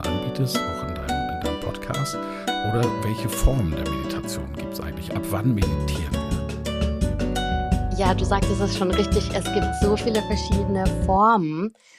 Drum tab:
HH |----------------|----------------|xxxxxxxxx-x-x-x-|xxx-xxx-x-xxx-x-|
SD |----------------|----------------|r-r--r-r-r--r-r-|r-r--r-r-r--r-r-|
BD |----------------|----------------|o--oo--oo--oo--o|o--oo--oo--oo--o|